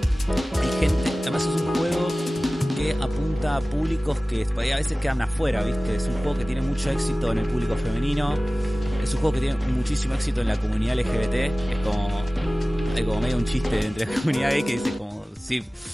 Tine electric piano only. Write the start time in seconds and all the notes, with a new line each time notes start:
0.28 F#3 E4 G#4 B4 D#5
0.52 F#3 E4 G#4
0.56 B4 D#5
1.31 E3 D#4 F#4 G#4
1.66 E3 D#4 F#4 G#4
1.90 E3 D#4 F#4
1.95 G#4
2.75 G#3 F#4 A#4
2.81 B4
5.51 F#3 E4 G#4
5.56 B4 D#5
6.89 E3 D#4 F#4
6.95 G#4
8.27 G#3 F#4 A#4
8.33 B4
11.03 F#3 E4 G#4
11.07 B4 D#5
12.41 E3 D#4 F#4
12.47 G#4
14.07 G#3 F#4 A#4 B4
14.31 G#3 F#4 A#4
14.36 B4